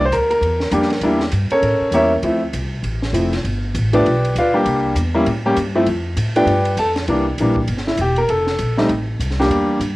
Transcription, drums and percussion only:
0.12 hi-hat pedal, ride
0.31 ride
0.42 ride
0.60 snare
0.71 hi-hat pedal, ride
0.82 snare
0.90 snare, ride
1.01 ride
1.20 snare
1.32 hi-hat pedal, ride
1.50 ride
1.63 ride
1.92 hi-hat pedal, ride
2.23 ride
2.53 hi-hat pedal, ride
2.84 ride
3.02 snare
3.14 hi-hat pedal, ride
3.33 snare, ride
3.45 ride
3.75 hi-hat pedal, ride
3.93 ride
4.06 ride
4.25 ride
4.36 hi-hat pedal, ride
4.66 ride
4.96 hi-hat pedal, ride
5.26 ride
5.57 hi-hat pedal, ride
5.87 ride
6.17 hi-hat pedal, ride
6.36 ride
6.47 ride
6.65 ride
6.77 hi-hat pedal, ride
6.96 snare, ride
7.08 ride
7.38 hi-hat pedal, ride
7.56 kick
7.68 ride
7.78 snare
7.88 snare
7.97 hi-hat pedal, ride
8.16 ride
8.29 ride
8.47 snare
8.59 hi-hat pedal, ride
8.78 snare
8.89 ride
9.20 hi-hat pedal, ride
9.31 snare
9.41 snare
9.51 ride
9.81 hi-hat pedal, ride

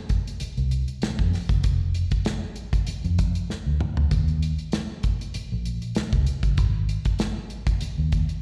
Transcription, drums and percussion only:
0.09 kick, closed hi-hat
0.27 closed hi-hat
0.40 closed hi-hat
0.57 closed hi-hat
0.71 closed hi-hat
0.88 closed hi-hat
1.02 snare, closed hi-hat
1.19 kick
1.33 snare, open hi-hat
1.49 kick, closed hi-hat
1.64 kick, closed hi-hat
1.94 closed hi-hat
2.11 kick, closed hi-hat
2.25 snare, closed hi-hat
2.56 closed hi-hat
2.73 kick, closed hi-hat
2.87 closed hi-hat
3.04 closed hi-hat
3.18 kick, closed hi-hat
3.35 closed hi-hat
3.50 snare
3.80 mid tom
3.97 floor tom
4.11 kick, closed hi-hat
4.28 closed hi-hat
4.43 closed hi-hat
4.59 closed hi-hat
4.72 snare, closed hi-hat
5.03 kick, closed hi-hat
5.21 closed hi-hat
5.34 closed hi-hat
5.65 closed hi-hat
5.82 closed hi-hat
5.95 snare, closed hi-hat
6.13 kick, closed hi-hat
6.27 closed hi-hat
6.43 kick, closed hi-hat
6.58 kick, closed hi-hat
6.89 closed hi-hat
7.05 kick, closed hi-hat
7.19 snare, closed hi-hat
7.50 closed hi-hat
7.67 kick, closed hi-hat
7.81 closed hi-hat
8.12 kick, closed hi-hat
8.29 closed hi-hat

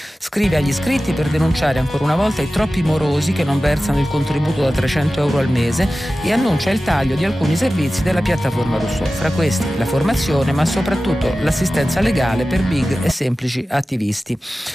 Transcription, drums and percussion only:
0.43 kick, closed hi-hat
0.57 kick
0.71 closed hi-hat
0.98 closed hi-hat
1.25 closed hi-hat
1.39 closed hi-hat
1.51 kick, closed hi-hat
1.78 kick, closed hi-hat
1.90 closed hi-hat
2.04 closed hi-hat
2.31 closed hi-hat
2.46 closed hi-hat
2.58 kick, closed hi-hat
2.72 kick
2.85 closed hi-hat
3.11 closed hi-hat
3.39 closed hi-hat
3.52 closed hi-hat
3.66 kick, closed hi-hat
3.93 kick, closed hi-hat
4.08 closed hi-hat
4.21 closed hi-hat
4.48 closed hi-hat
4.75 kick, closed hi-hat
4.88 kick
5.01 closed hi-hat
5.29 snare, closed hi-hat
5.56 closed hi-hat
5.70 closed hi-hat
5.83 kick, closed hi-hat
6.10 kick, closed hi-hat
6.24 closed hi-hat
6.37 snare, closed hi-hat
6.64 closed hi-hat
6.77 closed hi-hat
6.90 kick, closed hi-hat
7.04 kick
7.17 closed hi-hat
7.44 snare, closed hi-hat
7.70 closed hi-hat
7.86 closed hi-hat
7.98 kick, closed hi-hat
8.25 kick, closed hi-hat
8.38 closed hi-hat
8.52 high tom
8.66 mid tom
8.79 snare
8.93 kick
9.05 kick, crash
9.33 closed hi-hat
9.60 snare, closed hi-hat
9.88 closed hi-hat
10.01 closed hi-hat
10.14 kick, closed hi-hat
10.42 closed hi-hat
10.55 closed hi-hat
10.68 snare, closed hi-hat
10.94 closed hi-hat
11.21 kick, closed hi-hat
11.49 kick, closed hi-hat
11.74 snare, closed hi-hat
12.02 kick, closed hi-hat
12.15 closed hi-hat
12.29 closed hi-hat
12.56 kick, closed hi-hat
12.82 snare, closed hi-hat

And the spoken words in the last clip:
Scrive agli iscritti per denunciare ancora una volta i troppi morosi che non versano il contributo da 300 euro al mese e annuncia il taglio di alcuni servizi della piattaforma Rousseau, fra questi la formazione ma soprattutto l'assistenza legale per big e semplici attivisti.